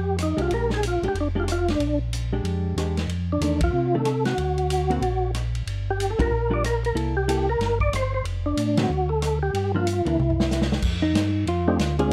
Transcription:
Already playing: F2 G4
0.18 cross-stick, hi-hat pedal, ride
0.23 D#4
0.37 C2 G#3 D4 G4, ride
0.42 F4
0.50 A#1 A#4, ride
0.70 snare
0.74 G#4
0.83 hi-hat pedal, ride
0.87 F4
1.02 A#1 G#3 D4 G4, ride
1.08 G4
1.14 F1, ride
1.21 D4
1.35 G#3 D4 G4
1.40 F4
1.48 cross-stick, hi-hat pedal, ride
1.52 F4
1.68 D4, snare, ride
1.79 A#1, ride
2.13 hi-hat pedal, ride
2.33 G#3 D4 G4
2.44 F2, ride
2.76 E2 G#3 D4 G4, cross-stick, hi-hat pedal, ride
2.97 snare, ride
3.07 F2, ride
3.32 D4
3.40 E2 D#3 A3 D4, hi-hat pedal, ride
3.61 F4, kick, ride
3.73 C3
3.94 D#3 A3 D4 A4
4.05 cross-stick, hi-hat pedal, ride
4.25 F#4, snare, ride
4.37 D2, ride
4.58 ride
4.70 hi-hat pedal, ride
4.90 D3 A#3 C4 F#4, ride
5.01 A#1, ride
5.34 cross-stick, hi-hat pedal, ride
5.55 ride
5.66 G1, ride
5.90 G4
6.00 hi-hat pedal, ride
6.10 A4
6.19 G1 G3 D4 F4 A#4, kick, ride
6.31 A#1
6.50 G3 D4 F4 A#4 D5
6.64 A#4, cross-stick, hi-hat pedal, ride
6.84 A#4, ride
6.94 C2 A#3 E4 A4, ride
7.17 G4
7.28 A#3 E4 A4, hi-hat pedal, ride
7.50 A#4
7.59 G1, snare, ride
7.80 D5, kick
7.92 G1 C5, cross-stick, hi-hat pedal, ride
8.14 C5
8.24 F1, ride
8.46 D4
8.57 A2, hi-hat pedal, ride
8.77 D3 F#3 C4 D#4 F#4, snare, ride
8.89 D2
9.09 A4
9.22 cross-stick, hi-hat pedal, ride
9.43 G4
9.54 G2, ride
9.75 F3 A#3 D4 F4
9.87 hi-hat pedal, ride
10.05 D2 E3 A#3 D4 E4, ride
10.18 C2, mid tom
10.30 floor tom
10.40 snare
10.51 snare, hi-hat pedal
10.62 snare
10.72 snare
10.82 F2, kick, crash
11.02 D#4
11.13 G2, snare, hi-hat pedal, ride
11.47 F2 F4, ride
11.68 A3 C4 D4 D#4 G4
11.79 D2, snare, hi-hat pedal, ride
11.99 G#3 C4 D4 F4 G#4, ride

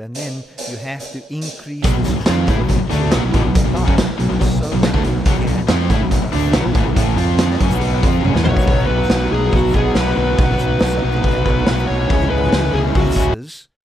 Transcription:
0.15 closed hi-hat
0.58 closed hi-hat
0.99 closed hi-hat
1.41 closed hi-hat
1.83 B1 B2 F#3, kick, closed hi-hat
1.95 B1 B2 F#3
2.05 B1 B2 F#3, closed hi-hat
2.16 muted distorted electric guitar stroke, muted overdriven electric guitar stroke, muted fingered electric bass stroke
2.26 F2 F3 C4 F4, snare, closed hi-hat
2.47 A2 A3 E4, kick, closed hi-hat
2.58 B1 B2 F#3
2.69 B1 B2 F#3, kick, closed hi-hat
2.79 muted distorted electric guitar stroke, muted overdriven electric guitar stroke, muted fingered electric bass stroke
2.90 D2 D3 A3 D4, closed hi-hat
3.11 B1 B2 F#3, snare, closed hi-hat
3.22 B1 B2 F#3
3.31 A1 A2 E3, kick, closed hi-hat
3.43 B1 B2 F#3
3.55 kick, closed hi-hat
3.65 B1 B2 F#3
3.76 B1 B2 F#3, closed hi-hat
3.86 F#2 F#3 C#4, kick
3.98 B1 B2 F#3, snare, closed hi-hat
4.07 muted distorted electric guitar stroke, muted overdriven electric guitar stroke, muted fingered electric bass stroke
4.19 B1 B2 F#3, closed hi-hat
4.29 B1 B2 F#3
4.41 B1 B2 F#3, kick, closed hi-hat
4.63 closed hi-hat
4.73 B1 B2 F#3
4.83 snare, closed hi-hat
4.93 D2 D3 A3, kick
5.04 B1 B2 F#3, closed hi-hat
5.25 B1 B2 F#3, kick, closed hi-hat
5.35 B1 B2 F#3
5.46 B1 B2, closed hi-hat
5.50 F#3
5.58 muted distorted electric guitar stroke, muted fingered electric bass stroke, muted overdriven electric guitar stroke
5.68 F2 F3 C4 F4, snare, closed hi-hat
5.90 A2 A3 E4, kick, closed hi-hat
6.00 B1 B2 F#3
6.11 B1 B2 F#3, kick, closed hi-hat
6.22 muted distorted electric guitar stroke, muted overdriven electric guitar stroke, muted fingered electric bass stroke
6.32 D2 D3 A3 D4, closed hi-hat
6.53 B1 B2 F#3, snare, closed hi-hat
6.64 B1 B2 F#3
6.73 A1 A2 E3, kick, closed hi-hat
6.85 B1 B2 F#3
6.95 A1 A2 E3 A3, kick, closed hi-hat
7.16 F2 F3 C4 F4, closed hi-hat
7.38 snare, closed hi-hat
7.59 F#2 F#3 C#4, kick, closed hi-hat
7.68 B1 B2 F#3 B3
7.81 closed hi-hat
8.02 F2 F3 C4 F4, kick, closed hi-hat
8.23 F#2 F#3 C#4, high tom
8.34 E2 E3 B3, snare
8.44 B1 B2 F#3 B3 C#5, mid tom
8.57 kick
8.66 B1 B2 F#3 B3 D#4 F#4, kick, open hi-hat
8.86 B1 B3 D#4 F#4 B4
9.09 B1 B2 F#3 B3 D#4 F#4, snare, open hi-hat
9.32 B1 G#4
9.52 B1, kick, open hi-hat
9.56 F#4
9.73 B1 B2 F#3 B3 D#4 F#4 G#4, kick
9.94 B1 B2 F#3 B3 D#4 F#4 B4, snare, open hi-hat
10.16 B1 B3 D#4 F#4 B4
10.37 B1 B2 F#3 B3 D#4 F#4, kick, open hi-hat
10.59 B1 B3 D#4 F#4
10.80 B1 B2 F#3 B3 D#4 F#4, snare, open hi-hat
11.04 B1
11.23 B1, kick, open hi-hat
11.43 B1 B2 F#3 B3 D#4 F#4, kick
11.64 B1 B2 F#3 B3 D#4 F#4, snare, open hi-hat
11.68 F#3
11.86 B3 D#4 F#4 C#5
11.90 B1
12.07 C#2 C#3 E3 G#3 C#4 E4, kick, open hi-hat
12.29 C#2 G#3 C#4 E4 B4
12.52 C#2 C#3 E3 G#3 C#4 E4, snare, open hi-hat
12.73 C#2 G#4
12.95 C#2 F#4, kick, open hi-hat
13.13 C#2 C#3 G#3 C#4 E4, kick

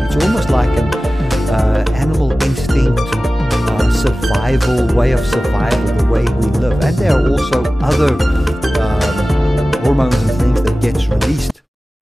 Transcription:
Already playing: D3 F3 A3 C4 D4 F4 A4 G6, impact
0.10 D2
0.21 A4 C5 F6, clap, open hi-hat, shaker
0.37 A1 A4 C5, high bongo, shaker
0.49 D2 C4 D4 F4 A4, kick, low conga, shaker
0.77 A#4 D5, shaker
0.92 C4 D4 F4 A4 C5, finger snap, cross-stick, low bongo, shaker
1.04 A4 D5, kick, high bongo, shaker
1.20 mid tom
1.31 G1 C4 D4 F4 A4 C5, clap, open hi-hat, low conga, shaker
1.46 A#4 D5, shaker
1.59 C4 D4 F4 A4, kick, shaker
1.75 A4 C5, high bongo, low bongo
1.86 A1 F4 A4, finger snap, cross-stick, shaker
2.02 C4 D4 F4 A4, low bongo, shaker
2.14 kick, high bongo, low conga, shaker
2.30 C2 A4 C5
2.41 A4 C5, finger snap, cross-stick, clap, open hi-hat, shaker
2.57 F1, high bongo, shaker
2.69 A#1 D3 F3 A#3 D4 F4 A#4 F6, kick, low conga, shaker
2.86 G4 A#4
2.97 A4 C5 D6, shaker
3.12 A1 A#3 D4 F4 A#4, finger snap, cross-stick, low bongo, shaker
3.24 A#4 D5, kick, high bongo, shaker
3.40 mid tom
3.51 A#1 A#3 D4 F4 A4 C5 D6, clap, open hi-hat, low conga, shaker
3.67 finger snap, cross-stick, shaker
3.79 A#1 A#3 D4 F4 A4 C5 F6, kick, shaker
3.95 high bongo, low bongo
4.07 G4 A#4, finger snap, cross-stick, shaker
4.22 A1 A#3 D4 F4 A4 G6, low bongo, shaker
4.34 A#4 D5, finger snap, kick, cross-stick, high bongo, low conga, shaker
4.50 A#1
4.62 A4 C5 F6, clap, open hi-hat, shaker
4.77 C2 A4 C5, high bongo, shaker
4.89 F1 D#3 G3 A#3 D#4 F4 G4 A#4, kick, low conga, shaker
5.17 A#4 D5, shaker
5.32 A#3 D#4 F4 G4 A4 C5, finger snap, cross-stick, low bongo, shaker
5.44 G4 C5, kick, high bongo, shaker
5.60 mid tom
5.71 A#1 A#3 D#4 F4 G4 C5 D#5, finger snap, cross-stick, clap, low bongo, low conga, shaker
5.87 A#4 D5, shaker
5.99 A#3 D#4 F4 G4, kick, shaker
6.15 A4 C5, high bongo, low bongo
6.27 C2 G4 A#4, finger snap, cross-stick, shaker
6.42 A#3 D#4 F4 G4, low bongo, shaker
6.54 kick, high tom, high bongo, low conga, shaker
6.70 D2 A4 C5
6.82 G4 A#4, mid tom, open hi-hat, shaker
6.97 A1, floor tom, high bongo, shaker
7.09 D2 D3 F3 C4 D4 F4 A4 F6, kick, low conga, shaker
7.26 F4 A4
7.37 A4 C5 D6, shaker
7.53 C2 C4 D4 F4 A4, finger snap, cross-stick, low bongo, shaker
7.65 A4 D5, kick, high bongo, shaker
7.80 mid tom
7.91 D2 C4 D4 F4 A4 C5 D6, clap, open hi-hat, low conga, shaker
8.07 finger snap, cross-stick, shaker
8.19 D2 F3 A3 C4 D4 F4 A4 C5 F6, kick, shaker
8.36 high bongo, low bongo
8.47 F4 A4, finger snap, cross-stick, shaker
8.62 C2 C4 D4 D#4 F4 G4 A4 G6, low bongo, shaker
8.74 A4 D5, finger snap, kick, cross-stick, high bongo, low conga, shaker
8.91 D2
9.02 A4 C5 F6, clap, open hi-hat, shaker
9.18 A1 A4 C5, high bongo, shaker
9.30 D2 C4 D4 F4 A4, kick, low conga, shaker
9.57 A#4 D5, shaker
9.73 C4 D4 F4 A4 C5, finger snap, cross-stick, low bongo, shaker
9.85 A4 D5, kick, high bongo, shaker
10.01 mid tom
10.11 G1 C4 D4 F4 A4 C5, clap, open hi-hat, low conga, shaker
10.27 A#4 D5, shaker
10.40 C4 D4 F4 A4, kick, shaker
10.56 A4 C5, high bongo, low bongo
10.67 A1 F4 A4, finger snap, cross-stick, shaker
10.83 C4 D4 F4 A4, low bongo, shaker
10.95 kick, high bongo, low conga, shaker
11.11 C2 A4 C5
11.22 A4 C5, finger snap, cross-stick, clap, open hi-hat, shaker
11.38 F1, high bongo, shaker

